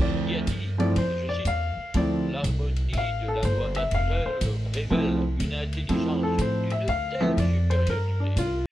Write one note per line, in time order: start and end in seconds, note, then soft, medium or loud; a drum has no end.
0.00 0.43 D2 medium
0.00 0.45 D2 medium
0.00 0.43 F3 medium
0.00 0.43 A3 medium
0.00 0.44 C4 medium
0.00 0.44 E4 medium
0.00 0.45 D5 medium
0.47 0.95 G2 medium
0.47 kick soft
0.47 hi-hat pedal medium
0.47 ride medium
0.78 0.94 F3 medium
0.78 0.94 A3 medium
0.78 0.95 C4 medium
0.78 0.95 E4 medium
0.78 0.96 D5 medium
0.78 ride soft
0.96 1.44 F2 medium
0.96 1.29 C5 medium
0.96 kick soft
0.96 ride medium
1.29 1.45 D5 medium
1.45 1.75 E2 medium
1.45 1.92 F5 medium
1.45 kick soft
1.45 hi-hat pedal medium
1.45 ride medium
1.77 muted upright bass stroke soft
1.94 2.42 D2 medium
1.94 2.24 F3 medium
1.94 2.24 A3 medium
1.94 2.25 C4 medium
1.94 2.25 E4 medium
1.94 2.42 D5 medium
1.94 kick soft
1.94 ride medium
2.43 2.92 C2 medium
2.43 kick soft
2.43 hi-hat pedal medium
2.43 ride medium
2.76 ride soft
2.93 3.41 A1 medium
2.93 2.96 E5 medium
2.93 kick soft
2.93 ride medium
2.98 3.27 F5 medium
3.28 3.43 A4 medium
3.43 3.91 G1 loud
3.43 3.75 C5 medium
3.43 kick soft
3.43 hi-hat pedal medium
3.43 ride medium
3.75 3.92 E5 loud
3.75 ride soft
3.91 4.22 F1 medium
3.91 4.25 F5 medium
3.91 kick soft
3.91 ride medium
4.25 4.36 C5 medium
4.25 muted upright bass stroke soft
4.41 4.89 A1 medium
4.41 kick soft
4.41 hi-hat pedal medium
4.41 ride medium
4.73 ride medium
4.90 5.38 C2 medium
4.90 5.20 F3 medium
4.90 5.20 A3 medium
4.90 5.20 C4 medium
4.90 5.21 E4 medium
4.90 kick soft
5.40 5.88 D2 medium
5.40 kick soft
5.40 hi-hat pedal medium
5.40 ride medium
5.73 ride soft
5.89 6.37 F2 medium
5.89 6.64 F3 medium
5.89 6.65 A3 medium
5.89 6.65 C4 medium
5.89 6.65 E4 medium
5.89 kick soft
5.89 ride medium
6.23 6.39 A4 medium
6.38 6.86 A2 loud
6.38 6.71 C5 medium
6.38 kick soft
6.38 hi-hat pedal medium
6.38 ride medium
6.70 6.88 E5 medium
6.70 ride soft
6.87 7.36 D2 medium
6.87 7.20 F5 loud
6.87 kick soft
6.87 ride medium
7.21 7.36 F3 medium
7.21 7.36 A3 medium
7.21 7.36 C4 medium
7.21 7.37 E4 medium
7.21 7.37 E5 medium
7.37 7.85 F2 loud
7.37 7.70 D5 medium
7.37 kick soft
7.37 hi-hat pedal soft
7.37 ride medium
7.70 7.86 C5 medium
7.70 ride medium
7.87 8.34 G2 medium
7.87 8.20 A#4 medium
7.87 kick soft
7.87 ride medium
8.20 8.36 D4 medium
8.36 8.66 C2 medium
8.36 8.66 F4 medium
8.36 kick soft
8.36 hi-hat pedal medium
8.36 ride medium